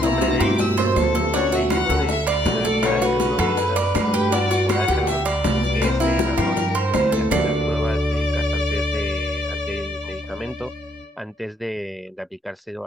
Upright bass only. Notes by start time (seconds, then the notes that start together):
Already playing: C2
0.40 G2
0.96 D2
1.89 D2
2.45 B1
3.38 F#2
3.94 G2
4.88 D2
5.44 C2
6.37 G2
6.93 D2
7.31 D2